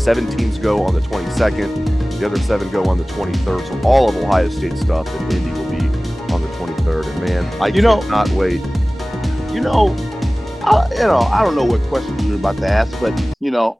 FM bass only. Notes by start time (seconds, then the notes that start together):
0.28 C#2
0.64 C#2
0.77 C#2
1.27 B1
1.51 F#1
1.76 F#1
2.00 A#1
2.11 A#1
2.85 D#2
3.23 F#2
3.48 A#1
3.73 C#2
4.22 C#2
4.57 C#2
4.71 C#2
5.20 B1
5.45 F#1
5.69 F#1
5.94 A#1
6.04 A#1
6.78 D#2
7.17 F#2
7.41 A#1
7.66 C#2
8.15 C#2
8.50 C#2
8.64 C#2
9.13 B1
9.38 F#1
9.63 F#1
9.87 A#1
9.98 A#1
10.72 D#2
11.10 F#2
11.35 A#1
11.59 C#2
12.09 C#2
12.44 C#2
12.58 C#2
13.07 B1